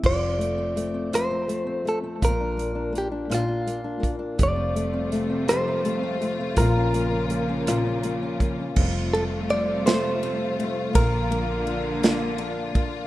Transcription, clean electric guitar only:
X:1
M:6/8
L:1/8
Q:3/8=55
K:F
V:1 name="Clean electric guitar"
d3 c2 A | B2 G F2 z | d2 z c3 | B4 z2 |
z A d c3 | B4- B z |]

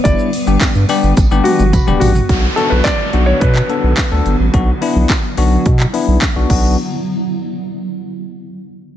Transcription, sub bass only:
X:1
M:4/4
L:1/16
Q:1/4=107
K:Bm
V:1 name="Sub bass" clef=bass
G,,, z2 G,,, G,, G,, z G,,, A,,, G,,, z G,,,2 E,,, A,,,2 | B,,,2 z B,,, z2 B,,,2 B,,2 z B,,, z D,, G,,, A,,, | B,,,2 z B,,, z2 B,,,2 B,,2 z B,,, z B,,, B,,,2 | z16 |]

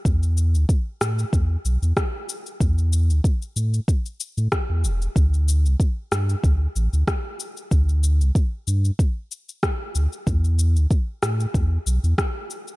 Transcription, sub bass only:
X:1
M:4/4
L:1/16
Q:"Swing 16ths" 1/4=94
K:Ephr
V:1 name="Sub bass" clef=bass
E,,3 D,, z2 A,, z E,, z B,,, E,, z4 | E,,3 D,, z2 A,, z4 A,, z E,, E,,, z | D,,3 C,, z2 G,, z D,, z A,,, D,, z4 | D,,3 C,, z2 G,, z6 z D,, z |
E,,3 D,, z2 A,, z E,, z B,,, E,, z4 |]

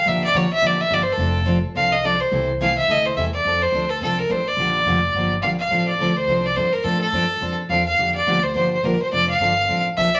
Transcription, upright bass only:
X:1
M:4/4
L:1/8
Q:"Swing" 1/4=212
K:F
V:1 name="Upright bass" clef=bass
B,,,2 B,,,2 A,,,2 G,,,2 | F,,,4 C,,4 | C,,4 D,,2 E,,2 | F,,2 D,,2 C,,2 A,,,2 |
B,,,2 F,,,2 G,,,2 B,,,2 | A,,,2 D,,2 C,,2 G,,2 | A,,2 _G,,2 F,,2 E,,2 | F,,2 D,,2 G,,,2 B,,, z |
F,,,2 G,,,2 A,,,2 B,,,2 |]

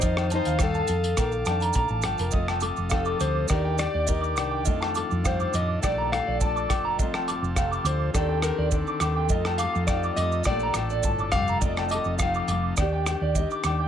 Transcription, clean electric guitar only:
X:1
M:4/4
L:1/16
Q:"Swing 16ths" 1/4=104
K:Fmix
V:1 name="Clean electric guitar"
e z a f z a z2 B z a b b a a B | e a d' z f d' d' z d g z d e d' d' g | e a d' z f d' d' z d b z d a d' d' b | e a d' z f d' d' z d g z d z d' d' g |
e a d' z f d' d' z d b z d a d' d' b | e a d' z f d' d' z d g z d e d' d' g |]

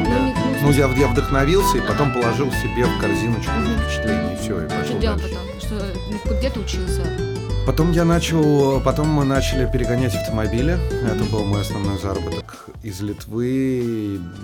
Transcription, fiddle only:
X:1
M:4/4
L:1/8
Q:"Swing" 1/4=193
K:D
V:1 name="Fiddle"
c2 e c A3 G- | G3 F G2 B2 | c2 e c2 B G E | F6- F z |
z8 | z8 | z8 | z8 |
z8 | z8 |]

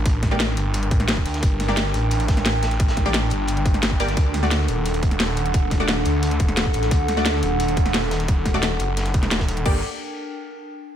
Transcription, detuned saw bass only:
X:1
M:4/4
L:1/8
Q:1/4=175
K:Gm
V:1 name="Detuned saw bass" clef=bass
A,,,3 G,,,2 A,,,2 D,, | G,,,3 A,,,4- A,,,- | A,,,3 G,,,4- G,,, | D,,3 E,,,4- E,,,- |
E,,,3 D,,2 E,,,2 A,,, | D,,3 E,,,4- E,,,- | E,,,3 ^F,,,3 E,,,2 | G,,, z6 z |]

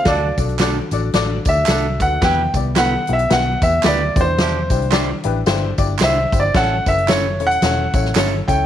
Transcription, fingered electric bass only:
X:1
M:4/4
L:1/8
Q:"Swing" 1/4=111
K:Clyd
V:1 name="Fingered electric bass" clef=bass
D,, B,,,2 A,,, A,,, D,, C,, D,, | E,, C,,2 B,,, B,,, E,, D,, E,,- | E,, C,,2 A,,, G,,, G,,, C,, G,,, | A,,, F,,,2 E,,, E,,, A,,, G,,, ^C,, |]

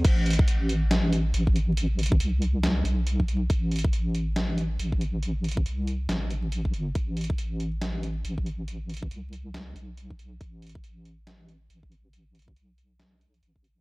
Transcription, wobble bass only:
X:1
M:4/4
L:1/8
Q:"Swing 16ths" 1/4=139
K:Am
V:1 name="Wobble bass" clef=bass
A,,,6 A,,,2- | A,,,2 C,,3 B,,,3 | A,,,6 A,,,2- | A,,,2 C,,2 A,,,3 G,,, |
A,,,6 A,,,2- | A,,,2 C,,3 B,,,3 | A,,,6 A,,,2- | A,,,2 B,,,4 A,,,2 |]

